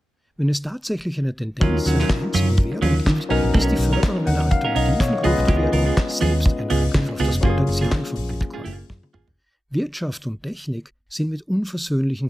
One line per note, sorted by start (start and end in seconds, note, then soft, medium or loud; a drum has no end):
1.60 1.78 D#2 loud
1.60 3.27 F#3 medium
1.60 1.77 F#3 medium
1.60 3.27 C#4 medium
1.60 1.77 C#4 medium
1.60 3.27 D#4 medium
1.60 3.28 F4 medium
1.60 1.78 F4 medium
1.60 3.28 A#4 medium
1.60 kick loud
1.60 closed hi-hat medium
1.85 2.02 D#2 medium
1.85 1.98 F#3 medium
1.85 1.99 C#4 medium
1.85 1.99 F#4 medium
1.85 open hi-hat medium
1.99 2.09 F#3 medium
1.99 2.10 C#4 medium
1.99 2.09 F4 medium
1.99 snare soft
2.10 muted clean electric guitar stroke soft
2.10 kick medium
2.10 snare loud
2.10 clap medium
2.24 muted clean electric guitar stroke soft
2.33 2.60 F#2 medium
2.33 2.49 F#3 medium
2.33 2.49 C#4 medium
2.33 2.47 F4 medium
2.33 open hi-hat medium
2.49 muted clean electric guitar stroke soft
2.57 kick medium
2.57 closed hi-hat medium
2.72 muted clean electric guitar stroke soft
2.82 2.98 D#2 medium
2.82 2.97 F#3 medium
2.82 2.95 C#4 medium
2.82 2.94 F4 medium
2.82 open hi-hat medium
2.96 muted clean electric guitar stroke soft
3.06 3.16 D#3 loud
3.06 kick medium
3.06 snare loud
3.06 clap medium
3.06 closed hi-hat medium
3.20 muted clean electric guitar stroke medium
3.28 3.40 B1 loud
3.28 5.20 F#3 medium
3.28 5.20 B3 medium
3.28 3.46 C#4 medium
3.28 5.21 C#4 medium
3.28 3.43 D#4 medium
3.28 5.21 D#4 medium
3.28 5.21 A#4 medium
3.28 3.43 A#4 medium
3.28 open hi-hat medium
3.44 3.51 A#1 medium
3.44 muted clean electric guitar stroke soft
3.54 3.71 B1 loud
3.54 3.75 C#4 medium
3.54 3.67 D#4 medium
3.54 3.66 A#4 medium
3.54 kick loud
3.54 closed hi-hat medium
3.67 muted clean electric guitar stroke soft
3.78 3.95 B1 loud
3.78 muted clean electric guitar stroke soft
3.78 open hi-hat medium
3.93 4.01 C#4 soft
3.93 4.02 D#4 medium
3.93 4.02 A#4 medium
4.03 muted clean electric guitar stroke soft
4.03 kick loud
4.03 snare loud
4.03 clap medium
4.03 closed hi-hat medium
4.17 muted clean electric guitar stroke soft
4.27 4.53 D#2 medium
4.27 4.50 F#5 medium
4.27 open hi-hat medium
4.41 muted clean electric guitar stroke soft
4.51 4.74 F5 medium
4.51 muted clean electric guitar stroke soft
4.51 kick medium
4.51 closed hi-hat medium
4.65 4.74 C#4 soft
4.65 4.75 D#4 soft
4.65 4.75 A#4 medium
4.75 4.92 B1 medium
4.75 4.91 C#4 medium
4.75 4.88 D#4 medium
4.75 4.88 A#4 medium
4.75 4.99 D#5 medium
4.75 open hi-hat medium
4.89 muted clean electric guitar stroke medium
5.00 5.10 B2 medium
5.00 5.23 C#5 medium
5.00 kick loud
5.00 snare loud
5.00 clap medium
5.13 muted clean electric guitar stroke soft
5.23 5.34 C#2 medium
5.23 7.15 G#3 medium
5.23 5.40 B3 medium
5.23 7.15 B3 medium
5.23 7.15 C#4 medium
5.23 5.37 F4 medium
5.23 7.16 F4 medium
5.23 5.36 G#4 medium
5.23 7.16 B4 medium
5.23 5.47 D#5 medium
5.23 open hi-hat medium
5.37 5.45 B1 medium
5.37 muted clean electric guitar stroke soft
5.47 5.65 C#2 loud
5.47 5.69 B3 medium
5.47 5.69 F4 medium
5.47 5.69 G#4 medium
5.47 kick loud
5.47 closed hi-hat medium
5.72 5.90 C#2 loud
5.72 5.85 B3 medium
5.72 5.85 F4 medium
5.72 5.85 A#4 medium
5.72 open hi-hat medium
5.85 5.96 B3 medium
5.85 5.96 F4 medium
5.85 5.96 G#4 medium
5.97 kick medium
5.97 snare loud
5.97 clap medium
6.11 muted clean electric guitar stroke soft
6.21 6.48 D#2 medium
6.21 6.37 B3 medium
6.21 6.33 F4 loud
6.21 6.33 G#4 loud
6.21 open hi-hat medium
6.34 muted clean electric guitar stroke soft
6.45 kick loud
6.45 closed hi-hat medium
6.59 muted clean electric guitar stroke soft
6.70 6.87 C#2 medium
6.70 6.86 B3 medium
6.70 6.84 F4 medium
6.70 6.83 G#4 medium
6.70 open hi-hat medium
6.84 muted clean electric guitar stroke soft
6.94 7.04 C#3 loud
6.94 kick loud
6.94 snare loud
6.94 clap medium
6.94 closed hi-hat medium
7.09 muted clean electric guitar stroke medium
7.18 7.29 C#2 medium
7.18 7.35 B3 medium
7.18 7.32 F4 medium
7.18 7.32 G#4 medium
7.18 open hi-hat medium
7.33 7.40 F1 medium
7.33 muted clean electric guitar stroke soft
7.41 7.60 F#1 loud
7.41 9.33 F#3 medium
7.41 9.33 A#3 medium
7.41 7.59 A#3 medium
7.41 9.34 C#4 medium
7.41 9.34 F4 medium
7.41 7.50 G4 medium
7.41 kick loud
7.41 closed hi-hat medium
7.45 7.58 F4 medium
7.45 7.57 G#4 loud
7.49 9.37 G#4 medium
7.58 muted clean electric guitar stroke soft
7.67 7.85 F#1 medium
7.67 muted clean electric guitar stroke soft
7.67 open hi-hat medium
7.81 7.91 A#3 soft
7.81 7.91 F4 medium
7.81 7.91 G#4 medium
7.91 kick loud
7.91 snare loud
7.91 clap medium
7.91 closed hi-hat medium
8.06 muted clean electric guitar stroke soft
8.16 8.43 A#1 loud
8.16 open hi-hat medium
8.30 muted clean electric guitar stroke soft
8.40 muted clean electric guitar stroke soft
8.40 kick loud
8.40 closed hi-hat medium
8.54 8.63 A#3 soft
8.54 8.63 F4 soft
8.54 8.64 G#4 medium
8.64 8.82 F#1 medium
8.64 8.85 A#3 medium
8.64 8.79 F4 medium
8.64 8.77 G#4 medium
8.64 open hi-hat medium
8.79 muted clean electric guitar stroke soft
8.90 8.99 F#2 loud
8.90 kick loud
8.90 snare soft
9.03 muted clean electric guitar stroke soft
9.03 high tom medium
9.13 9.23 G#1 medium
9.13 9.29 A#3 medium
9.13 9.28 F4 medium
9.13 9.27 G#4 medium
9.13 mid tom medium
9.28 9.35 F1 medium
9.28 muted clean electric guitar stroke soft
9.28 floor tom medium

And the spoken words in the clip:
Wenn es tatsächlich eine Tendenz zu einer einzigen Währung gibt, ist die Förderung einer alternativen Kryptowährung selbst ein Angriff auf das Potenzial von Bitcoin. Wirtschaft und Technik sind mit unversöhnlichen